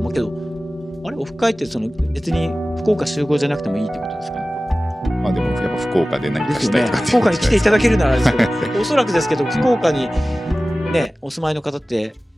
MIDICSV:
0, 0, Header, 1, 5, 480
1, 0, Start_track
1, 0, Tempo, 681818
1, 1630, Time_signature, 4, 2, 24, 8
1, 7781, End_track
2, 0, Start_track
2, 0, Title_t, "Tine electric piano"
2, 0, Program_c, 0, 4
2, 0, Control_c, 0, 64, 127
2, 0, Note_on_c, 0, 52, 74
2, 0, Note_on_c, 0, 59, 64
2, 0, Note_on_c, 0, 66, 67
2, 0, Note_on_c, 0, 67, 71
2, 0, Note_on_c, 0, 74, 81
2, 1587, Note_off_c, 0, 52, 0
2, 1595, Note_off_c, 0, 59, 0
2, 1597, Note_on_c, 0, 52, 78
2, 1603, Note_off_c, 0, 66, 0
2, 1611, Note_off_c, 0, 67, 0
2, 1613, Note_on_c, 0, 59, 69
2, 1619, Note_off_c, 0, 74, 0
2, 1629, Note_on_c, 0, 78, 71
2, 1644, Note_on_c, 0, 67, 70
2, 1660, Note_on_c, 0, 74, 87
2, 2347, Note_on_c, 0, 71, 72
2, 2484, Note_off_c, 0, 74, 0
2, 2489, Note_off_c, 0, 71, 0
2, 2493, Note_on_c, 0, 74, 69
2, 2579, Note_off_c, 0, 74, 0
2, 2585, Note_on_c, 0, 76, 67
2, 2728, Note_off_c, 0, 76, 0
2, 2729, Note_off_c, 0, 78, 0
2, 2738, Note_on_c, 0, 78, 68
2, 2822, Note_off_c, 0, 78, 0
2, 2835, Note_on_c, 0, 79, 73
2, 3056, Note_off_c, 0, 79, 0
2, 3073, Note_on_c, 0, 79, 69
2, 3295, Note_off_c, 0, 79, 0
2, 3309, Note_on_c, 0, 81, 68
2, 3505, Note_off_c, 0, 52, 0
2, 3514, Note_off_c, 0, 59, 0
2, 3529, Note_off_c, 0, 67, 0
2, 3531, Note_on_c, 0, 47, 80
2, 3533, Note_off_c, 0, 81, 0
2, 3546, Note_on_c, 0, 59, 76
2, 3560, Control_c, 0, 64, 0
2, 3561, Note_on_c, 0, 63, 74
2, 3577, Note_on_c, 0, 66, 74
2, 3592, Note_on_c, 0, 78, 91
2, 3686, Control_c, 0, 64, 127
2, 5432, Note_off_c, 0, 47, 0
2, 5440, Note_off_c, 0, 59, 0
2, 5440, Note_on_c, 0, 47, 83
2, 5448, Note_off_c, 0, 63, 0
2, 5455, Note_on_c, 0, 59, 72
2, 5456, Note_off_c, 0, 66, 0
2, 5463, Note_off_c, 0, 78, 0
2, 5471, Note_on_c, 0, 63, 75
2, 5487, Note_on_c, 0, 66, 73
2, 5502, Note_on_c, 0, 78, 83
2, 6190, Note_on_c, 0, 83, 72
2, 6413, Note_off_c, 0, 83, 0
2, 6434, Note_on_c, 0, 81, 78
2, 6573, Note_off_c, 0, 81, 0
2, 6590, Note_on_c, 0, 79, 70
2, 6665, Note_off_c, 0, 78, 0
2, 6669, Note_off_c, 0, 79, 0
2, 6674, Note_on_c, 0, 78, 73
2, 6895, Note_off_c, 0, 78, 0
2, 6912, Note_on_c, 0, 75, 77
2, 7134, Note_off_c, 0, 75, 0
2, 7151, Note_on_c, 0, 71, 71
2, 7347, Note_off_c, 0, 47, 0
2, 7354, Note_off_c, 0, 59, 0
2, 7360, Note_on_c, 0, 52, 78
2, 7362, Note_off_c, 0, 63, 0
2, 7370, Note_off_c, 0, 66, 0
2, 7374, Note_off_c, 0, 71, 0
2, 7376, Note_on_c, 0, 59, 68
2, 7390, Note_on_c, 0, 66, 71
2, 7400, Control_c, 0, 64, 0
2, 7406, Note_on_c, 0, 67, 73
2, 7421, Note_on_c, 0, 74, 88
2, 7537, Control_c, 0, 64, 127
2, 7781, Note_off_c, 0, 52, 0
2, 7781, Note_off_c, 0, 59, 0
2, 7781, Note_off_c, 0, 66, 0
2, 7781, Note_off_c, 0, 67, 0
2, 7781, Note_off_c, 0, 74, 0
2, 7781, End_track
3, 0, Start_track
3, 0, Title_t, "Horn section"
3, 0, Program_c, 1, 61
3, 3793, Note_on_c, 1, 66, 83
3, 3793, Note_on_c, 1, 71, 103
3, 3794, Note_on_c, 1, 63, 88
3, 4244, Note_off_c, 1, 63, 0
3, 4244, Note_off_c, 1, 66, 0
3, 4244, Note_off_c, 1, 71, 0
3, 4507, Note_on_c, 1, 63, 90
3, 4507, Note_on_c, 1, 69, 102
3, 4508, Note_on_c, 1, 66, 84
3, 4620, Note_off_c, 1, 63, 0
3, 4620, Note_off_c, 1, 66, 0
3, 4620, Note_off_c, 1, 69, 0
3, 4754, Note_on_c, 1, 63, 79
3, 4754, Note_on_c, 1, 66, 82
3, 4754, Note_on_c, 1, 71, 92
3, 4944, Note_off_c, 1, 63, 0
3, 4944, Note_off_c, 1, 66, 0
3, 4944, Note_off_c, 1, 71, 0
3, 5715, Note_on_c, 1, 71, 105
3, 5716, Note_on_c, 1, 63, 91
3, 5716, Note_on_c, 1, 66, 89
3, 6165, Note_off_c, 1, 63, 0
3, 6165, Note_off_c, 1, 66, 0
3, 6165, Note_off_c, 1, 71, 0
3, 6438, Note_on_c, 1, 63, 85
3, 6438, Note_on_c, 1, 66, 92
3, 6438, Note_on_c, 1, 69, 103
3, 6550, Note_off_c, 1, 69, 0
3, 6551, Note_off_c, 1, 63, 0
3, 6551, Note_off_c, 1, 66, 0
3, 6662, Note_on_c, 1, 63, 73
3, 6662, Note_on_c, 1, 71, 89
3, 6663, Note_on_c, 1, 66, 83
3, 6857, Note_off_c, 1, 71, 0
3, 6858, Note_off_c, 1, 63, 0
3, 6858, Note_off_c, 1, 66, 0
3, 7638, Note_on_c, 1, 64, 89
3, 7638, Note_on_c, 1, 67, 81
3, 7638, Note_on_c, 1, 71, 97
3, 7781, Note_off_c, 1, 64, 0
3, 7781, Note_off_c, 1, 67, 0
3, 7781, Note_off_c, 1, 71, 0
3, 7781, End_track
4, 0, Start_track
4, 0, Title_t, "String section"
4, 0, Program_c, 2, 48
4, 3558, Note_on_c, 2, 54, 73
4, 3558, Note_on_c, 2, 59, 64
4, 3559, Note_on_c, 2, 63, 92
4, 7366, Note_off_c, 2, 54, 0
4, 7366, Note_off_c, 2, 59, 0
4, 7367, Note_off_c, 2, 63, 0
4, 7388, Note_on_c, 2, 52, 75
4, 7388, Note_on_c, 2, 55, 86
4, 7388, Note_on_c, 2, 62, 78
4, 7781, Note_off_c, 2, 52, 0
4, 7781, Note_off_c, 2, 55, 0
4, 7781, Note_off_c, 2, 62, 0
4, 7781, End_track
5, 0, Start_track
5, 0, Title_t, "Upright bass"
5, 0, Program_c, 3, 32
5, 1396, Note_on_c, 3, 38, 87
5, 1517, Note_off_c, 3, 38, 0
5, 1636, Note_on_c, 3, 40, 108
5, 1953, Note_off_c, 3, 40, 0
5, 3315, Note_on_c, 3, 40, 99
5, 3437, Note_off_c, 3, 40, 0
5, 3555, Note_on_c, 3, 35, 112
5, 3872, Note_off_c, 3, 35, 0
5, 5236, Note_on_c, 3, 33, 96
5, 5357, Note_off_c, 3, 33, 0
5, 5476, Note_on_c, 3, 35, 104
5, 5793, Note_off_c, 3, 35, 0
5, 7154, Note_on_c, 3, 38, 94
5, 7276, Note_off_c, 3, 38, 0
5, 7395, Note_on_c, 3, 40, 113
5, 7712, Note_off_c, 3, 40, 0
5, 7781, End_track
0, 0, End_of_file